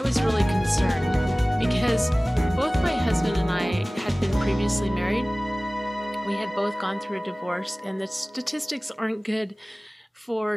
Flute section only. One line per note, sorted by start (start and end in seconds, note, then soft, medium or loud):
0.00 0.14 A#4 medium
0.00 0.17 A#5 medium
0.00 0.38 C#6 medium
0.40 1.86 G#4 medium
0.40 1.85 D#5 medium
0.40 4.29 F#5 medium
0.40 1.62 A#5 medium
1.86 2.35 A4 medium
1.86 2.35 D#5 medium
1.86 2.35 B5 medium
2.36 4.31 G#4 medium
2.36 4.31 D#5 medium
2.36 4.31 D#6 medium
4.32 9.02 C#4 medium
4.32 9.02 G#4 medium
4.32 9.02 B4 medium
4.32 9.02 D#5 medium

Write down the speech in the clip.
was really concerned because both my husband and I had been previously married. We had both gone through a divorce and the statistics aren't good for